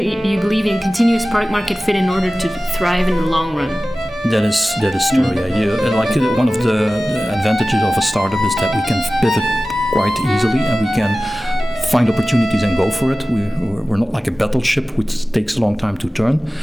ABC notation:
X:1
M:6/8
L:1/16
Q:3/8=70
K:Ephr
V:1 name="Violin"
A,2 d2 e g f2 g2 a f | g2 f e d f e2 d B c B | B d c e d2 e2 f a g e | f d e d c e d B c A B A |
^d2 e g ^f a g2 a c' b2 | e g f2 g _b a2 =b2 c'2 | ^F ^f e2 f a ^g2 f e ^d2 | e8- e2 z2 |]